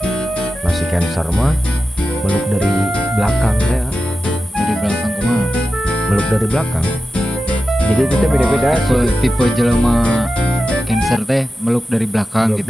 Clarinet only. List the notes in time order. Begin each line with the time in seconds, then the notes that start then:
Already playing: D#5
0.55 D5
2.09 B4
2.16 C5
2.62 F5
3.28 E5
3.46 D5
4.54 G#5
4.75 E5
4.88 D5
5.21 B4
5.54 B4
5.73 A4
7.36 C5
7.49 C5
7.68 E5
8.00 D5
8.13 C5
8.32 F5
9.93 D5
10.07 D5
10.26 F5
10.60 E5
10.71 D5
10.90 G#5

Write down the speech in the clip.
Si Cancer mah meluk dari belakang teh, dari belakang kumaha? meluk dari belakang. Jadi itu teh Oh, beda-beda tipe, sih. tipe jelema cancer teh meluk dari belakang Meluk gitu.